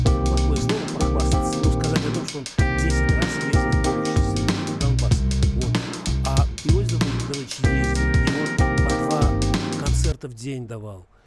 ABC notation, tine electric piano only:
X:1
M:4/4
L:1/8
Q:"Swing 16ths" 1/4=95
K:Cm
V:1 name="Tine electric piano"
[E,B,CG]3 [E,B,CG] [E,B,CG]3 z | [E,B,CG]3 [E,B,CG] [E,B,CG]3 z | z8 | [E,B,CG]3 [E,B,CG] [E,B,CG]3 z |]